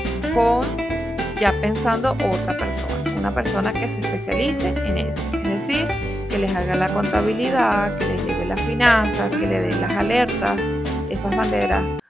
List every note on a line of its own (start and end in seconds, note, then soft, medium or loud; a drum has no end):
0.00 0.23 G4 medium
0.04 0.28 B1 medium
0.04 0.15 C3 medium
0.04 0.16 G3 medium
0.04 0.16 C4 medium
0.04 0.16 E4 medium
0.04 0.16 G4 medium
0.04 snare medium
0.04 hi-hat pedal medium
0.22 0.75 E4 medium
0.22 snare soft
0.32 0.78 A1 medium
0.32 0.52 E3 medium
0.32 0.52 G3 medium
0.32 0.53 C4 medium
0.32 0.53 E4 medium
0.32 0.53 A4 medium
0.32 brush sweep soft
0.32 kick soft
0.61 0.72 E3 medium
0.61 0.73 G3 medium
0.61 0.77 A3 medium
0.61 0.77 C4 medium
0.61 0.73 C4 medium
0.61 0.77 E4 medium
0.61 0.73 E4 medium
0.61 0.77 G4 medium
0.61 0.73 A4 medium
0.61 snare medium
0.61 hi-hat pedal medium
0.79 0.89 E4 medium
0.89 1.35 E1 medium
0.89 1.09 E3 medium
0.89 1.09 G3 medium
0.89 1.10 C4 medium
0.89 1.18 E4 medium
0.89 1.09 E4 medium
0.89 1.10 A4 medium
0.89 brush sweep medium
0.89 kick soft
1.18 1.29 E3 medium
1.18 1.29 G3 medium
1.18 1.29 C4 medium
1.18 1.29 E4 medium
1.18 1.34 G4 medium
1.18 1.30 A4 medium
1.18 snare medium
1.18 hi-hat pedal medium
1.36 1.42 G4 medium
1.36 snare soft
1.46 1.92 D2 medium
1.46 1.66 D3 medium
1.46 1.66 A3 soft
1.46 1.66 C4 medium
1.46 1.66 F#4 medium
1.46 2.04 A4 medium
1.46 1.66 A4 medium
1.46 brush sweep medium
1.46 kick soft
1.75 1.86 D3 medium
1.75 1.86 A3 medium
1.75 1.86 C4 medium
1.75 1.86 F#4 medium
1.75 1.86 A4 medium
1.75 snare medium
1.75 hi-hat pedal medium
1.92 2.03 A3 medium
1.92 2.02 C4 medium
1.92 2.02 D4 medium
1.92 2.03 F#4 medium
1.92 snare soft
2.03 2.49 A1 medium
2.03 2.23 D3 medium
2.03 2.23 A3 medium
2.03 2.23 C4 medium
2.03 2.23 F#4 medium
2.03 2.23 A4 medium
2.03 brush sweep medium
2.03 kick soft
2.20 2.47 D4 medium
2.31 2.42 D3 medium
2.31 2.42 A3 medium
2.31 2.43 C4 medium
2.31 2.42 F#4 medium
2.31 2.43 A4 medium
2.31 snare medium
2.31 hi-hat pedal medium
2.50 2.59 D4 medium
2.59 2.83 C2 medium
2.59 2.79 C3 soft
2.59 2.79 G3 soft
2.59 2.80 B3 medium
2.59 3.05 E4 medium
2.59 2.80 E4 medium
2.59 2.80 G4 medium
2.59 brush sweep soft
2.59 kick soft
2.77 snare medium
2.88 3.13 D2 medium
2.88 2.99 C3 medium
2.88 2.99 G3 medium
2.88 3.00 B3 medium
2.88 3.00 E4 medium
2.88 3.00 G4 medium
2.88 snare medium
2.88 hi-hat pedal medium
3.06 3.16 E4 medium
3.06 snare soft
3.16 3.41 C2 medium
3.16 3.36 C3 medium
3.16 3.37 G3 medium
3.16 3.37 B3 medium
3.16 3.45 D4 medium
3.16 3.37 E4 medium
3.16 3.37 G4 medium
3.16 brush sweep medium
3.16 kick soft
3.45 3.70 B1 medium
3.45 3.56 C3 medium
3.45 3.56 G3 medium
3.45 3.57 B3 medium
3.45 3.57 E4 medium
3.45 3.57 G4 medium
3.45 3.72 A4 medium
3.45 snare medium
3.45 hi-hat pedal medium
3.63 3.73 A3 medium
3.63 3.73 C#4 medium
3.63 3.73 E4 medium
3.63 3.74 G4 medium
3.63 snare soft
3.74 4.19 A1 medium
3.74 3.93 C#3 medium
3.74 3.93 E3 medium
3.74 3.93 A3 medium
3.74 3.89 A3 medium
3.74 3.93 C#4 medium
3.74 3.90 C#4 medium
3.74 3.90 E4 medium
3.74 3.94 G4 medium
3.74 3.90 G4 medium
3.74 4.03 G4 medium
3.74 brush sweep medium
3.74 kick soft
4.02 4.13 C#3 medium
4.02 4.13 E3 medium
4.02 4.13 A3 medium
4.02 4.13 C#4 medium
4.02 4.13 G4 medium
4.02 4.30 G4 medium
4.02 snare medium
4.02 hi-hat pedal medium
4.31 4.55 B1 medium
4.31 4.51 C#3 medium
4.31 4.50 E3 medium
4.31 4.51 A3 medium
4.31 4.51 C#4 medium
4.31 4.51 G4 medium
4.31 4.49 C#5 medium
4.31 brush sweep soft
4.31 kick soft
4.48 4.76 C#4 medium
4.59 4.84 C#2 medium
4.59 4.70 C#3 medium
4.59 4.70 E3 medium
4.59 4.70 A3 medium
4.59 4.71 C#4 medium
4.59 4.71 G4 medium
4.59 snare medium
4.59 hi-hat pedal medium
4.76 5.13 D4 medium
4.87 5.10 D2 medium
4.87 5.07 D3 medium
4.87 5.30 A3 medium
4.87 5.08 A3 medium
4.87 5.30 C4 medium
4.87 5.08 C4 medium
4.87 5.30 D4 medium
4.87 5.30 F#4 medium
4.87 5.08 F#4 medium
4.87 5.08 A4 medium
4.87 brush sweep soft
4.87 kick soft
5.16 5.40 C2 medium
5.16 5.27 D3 medium
5.16 5.28 A3 medium
5.16 5.28 C4 medium
5.16 5.28 F#4 medium
5.16 5.28 A4 medium
5.16 snare medium
5.16 hi-hat pedal soft
5.33 5.43 E4 medium
5.44 5.69 B1 medium
5.44 5.64 D3 medium
5.44 5.64 A3 medium
5.44 5.65 C4 medium
5.44 5.71 E4 medium
5.44 5.65 F#4 medium
5.44 5.65 A4 medium
5.44 brush sweep medium
5.44 kick soft
5.73 5.97 A1 medium
5.73 5.84 D3 medium
5.73 5.85 A3 medium
5.73 5.84 C4 medium
5.73 5.91 D4 medium
5.73 5.84 F#4 medium
5.73 5.85 A4 medium
5.73 snare medium
5.73 hi-hat pedal medium
5.89 6.78 G4 loud
5.89 kick soft
5.89 snare soft
6.01 6.47 G1 medium
6.01 6.21 D3 medium
6.01 6.21 F#3 medium
6.01 6.21 B3 medium
6.01 6.21 D4 medium
6.01 6.21 G4 medium
6.01 brush sweep soft
6.01 kick soft
6.30 6.41 D3 medium
6.30 6.41 F#3 medium
6.30 6.41 B3 medium
6.30 6.41 D4 medium
6.30 6.41 G4 medium
6.30 snare medium
6.30 hi-hat pedal medium
6.47 6.58 G3 medium
6.47 6.58 B3 medium
6.47 6.58 D4 medium
6.47 6.58 F#4 medium
6.47 snare soft
6.58 7.04 D2 medium
6.58 6.78 D3 medium
6.58 6.78 F#3 medium
6.58 6.78 B3 medium
6.58 6.78 D4 medium
6.58 6.78 G4 medium
6.58 brush sweep medium
6.58 kick soft
6.74 7.02 G3 medium
6.74 7.01 D4 medium
6.87 6.98 D3 medium
6.87 6.98 F#3 medium
6.87 6.98 B3 medium
6.87 6.98 D4 medium
6.87 6.99 G4 medium
6.87 hi-hat pedal medium
7.03 7.14 G3 medium
7.03 7.14 A3 medium
7.03 7.14 B3 medium
7.03 7.14 D4 medium
7.03 7.14 F#4 medium
7.03 snare medium
7.14 7.60 G1 medium
7.14 7.34 D3 medium
7.14 7.34 F#3 medium
7.14 7.57 B3 medium
7.14 7.35 B3 medium
7.14 7.35 D4 medium
7.14 7.58 E4 medium
7.14 7.35 G4 medium
7.14 brush sweep medium
7.14 kick medium
7.14 crash medium
7.43 7.54 D3 medium
7.43 7.54 F#3 medium
7.43 7.55 B3 medium
7.43 7.55 D4 medium
7.43 7.55 G4 medium
7.43 snare medium
7.43 hi-hat pedal medium
7.59 7.71 B3 medium
7.59 7.71 E4 medium
7.71 7.96 G1 medium
7.71 7.92 D3 medium
7.71 7.92 F#3 medium
7.71 7.98 G3 medium
7.71 7.92 B3 medium
7.71 8.01 D4 medium
7.71 7.92 D4 medium
7.71 7.92 G4 medium
7.71 brush sweep soft
7.71 kick soft
8.00 8.25 F#1 medium
8.00 8.11 D3 medium
8.00 8.11 F#3 medium
8.00 8.11 B3 medium
8.00 8.11 D4 medium
8.00 8.27 F#4 medium
8.00 8.11 G4 medium
8.00 8.28 A4 loud
8.00 snare medium
8.00 hi-hat pedal medium
8.17 8.28 G#3 medium
8.17 8.28 B3 medium
8.17 8.28 D4 medium
8.17 8.28 E4 medium
8.17 snare soft
8.28 8.51 E1 medium
8.28 8.48 E3 medium
8.28 8.48 B3 medium
8.28 8.55 D4 medium
8.28 8.48 D4 medium
8.28 8.55 G#4 medium
8.28 8.49 G#4 medium
8.28 brush sweep medium
8.28 kick soft
8.57 8.81 D2 medium
8.57 8.68 E3 medium
8.57 8.68 B3 medium
8.57 8.84 D4 medium
8.57 8.68 D4 medium
8.57 8.87 G#4 medium
8.57 8.69 G#4 medium
8.57 snare medium
8.57 hi-hat pedal medium
8.85 9.10 C2 medium
8.85 9.06 E3 medium
8.85 9.06 B3 medium
8.85 9.06 D4 medium
8.85 9.06 G#4 medium
8.85 9.02 B4 medium
8.85 9.04 E5 loud
8.85 brush sweep soft
8.85 kick soft
9.03 9.29 D4 medium
9.03 9.30 G#4 loud
9.13 9.38 B1 medium
9.13 9.26 E3 medium
9.13 9.26 B3 medium
9.13 9.26 D4 medium
9.13 9.26 G#4 medium
9.13 snare medium
9.13 hi-hat pedal medium
9.30 9.41 G3 medium
9.30 9.42 A3 medium
9.30 9.74 A3 medium
9.30 9.42 C#4 medium
9.30 9.42 E4 medium
9.30 9.73 E4 medium
9.30 snare soft
9.42 9.88 A1 medium
9.42 9.62 C#3 medium
9.42 9.62 E3 medium
9.42 9.62 A3 medium
9.42 9.62 C#4 medium
9.42 9.63 G4 medium
9.42 brush sweep medium
9.42 kick soft
9.71 9.83 C#3 medium
9.71 9.83 E3 medium
9.71 9.86 G3 medium
9.71 9.85 G3 medium
9.71 9.86 A3 medium
9.71 9.83 A3 medium
9.71 9.86 C#4 medium
9.71 9.83 C#4 medium
9.71 9.85 D4 medium
9.71 9.86 E4 medium
9.71 9.83 G4 medium
9.71 snare medium
9.71 hi-hat pedal medium
9.88 9.94 B3 medium
9.88 9.95 E4 medium
9.88 snare soft
9.99 10.45 E1 medium
9.99 10.20 C#3 medium
9.99 10.20 E3 medium
9.99 10.27 A3 medium
9.99 10.20 A3 medium
9.99 10.20 C#4 medium
9.99 10.28 E4 medium
9.99 10.20 G4 medium
9.99 brush sweep medium
9.99 kick soft
10.28 10.39 C#3 medium
10.28 10.40 E3 medium
10.28 10.40 A3 medium
10.28 10.40 C#4 medium
10.28 10.45 C#4 medium
10.28 10.45 G4 medium
10.28 10.40 G4 medium
10.28 snare medium
10.28 hi-hat pedal medium
10.45 10.57 C#4 medium
10.45 10.57 G4 medium
10.45 snare soft
10.56 11.02 D2 medium
10.56 10.76 D3 medium
10.56 10.77 A3 medium
10.56 10.77 C4 medium
10.56 11.11 D4 medium
10.56 10.77 F#4 medium
10.56 11.10 A4 loud
10.56 10.77 A4 medium
10.56 brush sweep medium
10.56 kick soft
10.84 10.97 D3 medium
10.84 11.00 F#3 medium
10.84 11.00 A3 medium
10.84 10.97 A3 medium
10.84 11.00 C4 medium
10.84 10.97 C4 medium
10.84 11.01 D4 medium
10.84 10.97 F#4 medium
10.84 10.97 A4 medium
10.84 snare medium
10.84 hi-hat pedal soft
11.13 11.59 A1 medium
11.13 11.34 D3 medium
11.13 11.34 A3 medium
11.13 11.34 C4 medium
11.13 11.34 F#4 medium
11.13 11.34 A4 medium
11.13 brush sweep medium
11.13 kick soft
11.32 11.58 D4 medium
11.32 11.58 F#4 medium
11.42 11.54 D3 medium
11.42 11.54 A3 medium
11.42 11.54 C4 medium
11.42 11.54 F#4 medium
11.42 11.54 A4 medium
11.42 snare medium
11.42 hi-hat pedal medium
11.59 11.71 D4 medium
11.59 11.71 F#4 medium
11.59 snare soft
11.70 11.93 D2 medium
11.70 11.90 D3 soft
11.70 11.91 A3 medium
11.70 11.91 C4 medium
11.70 12.00 D4 medium
11.70 11.90 F#4 medium
11.70 11.91 A4 medium
11.70 12.00 A4 medium
11.70 brush sweep soft
11.70 kick soft